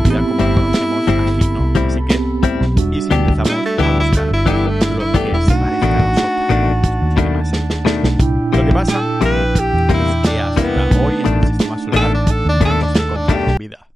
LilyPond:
<<
  \new Staff \with { instrumentName = "Horn section" } { \time 4/4 \key b \phrygian \tempo 4 = 88 << { b''1 | e''1 | <fis'' a''>1 | <e'' g''>1 |
<fis'' a''>1 | } \\ { a'1 | d''1~ | d''1 | g'1 |
d''1 | } >> }
  \new Staff \with { instrumentName = "Tenor saxophone" } { \time 4/4 \key b \phrygian e'2. r4 | r4 e'16 a16 e'16 e'16 a16 e'16 e'16 a16 e'16 e'16 a16 e'16 | fis'2. r4 | r4 a'8 b'8 g'8 e'8 d'8 b8~ |
b8 r4 a'16 d'16 a'16 d'16 a'16 d'16 a'16 d'16 g'8 | }
  \new Staff \with { instrumentName = "Tine electric piano" } { \time 4/4 \key b \phrygian <b c' g'>2. <b c' g'>4 | <g d' fis'>2~ <g d' fis'>8 <g d' a'>4. | <a d' dis'>2.~ <a d' dis'>8 <a d' dis'>8 | <bes, d' e'>2.~ <bes, d' e'>8 <d' e' bes'>8 |
<a d' dis'>1 | }
  \new Staff \with { instrumentName = "Clean electric guitar" } { \time 4/4 \key b \phrygian r8 <a, g c' e'>8 r8 <a, g c' e'>8 r8 <a, g c' e'>8 r8 <a, g c' e'>8 | r8 <e b d' g'>8 r8 <e b d' g'>8 r8 <e b d' g'>8 r8 <e b d' g'>8 | r8 <b, dis a d'>8 r8 <b, dis a d'>8 r8 <b, dis a d'>8 r8 <b, dis a d'>8 | r8 <c g bes e'>8 r8 <c g bes e'>8 r8 <c g bes e'>8 r8 <c g bes e'>8 |
r8 <b, dis a d'>8 r8 <b, dis a d'>8 r8 <b, dis a d'>8 r8 <b, dis a d'>8 | }
  \new Staff \with { instrumentName = "Fingered electric bass" } { \clef bass \time 4/4 \key b \phrygian a,,16 r16 g,,8 r8 g,,8. c,4. b,,16 | e,,16 r16 d,8 r8 d,8. g,,4. e,,16 | b,,16 r16 a,,8 r8 a,,8. dis,4. b,,16 | c,16 r16 bes,,8 r8 bes,,8. e,4. c,16 |
b,,16 r16 a,,8 r8 a,,8. dis,4. b,,16 | }
  \new DrumStaff \with { instrumentName = "Drums" } \drummode { \time 4/4 <hh bd>8 hh16 bd16 <hh sn>8 hh16 sn16 <hh bd>8 <hh bd>8 <hh sn>8 <hh bd>16 sn16 | <hh bd>8 hh16 bd16 <hh sn>8 hh8 <hh bd>8 <hh bd>8 <hh sn>8 <hh bd>8 | <hh bd>8 hh16 bd16 <hh sn>8 hh8 <hh bd>8 <hh bd>8 sn16 sn16 sn16 sn16 | <hh bd>8 hh16 bd16 <hh sn>8 hh8 <hh bd>8 <hh bd>8 <hh sn>8 <hh bd>8 |
<hh bd>8 hh16 bd16 <hh sn>8 hh8 <hh bd>8 <hh bd>16 sn16 <hh sn>8 <hh bd>16 sn16 | }
>>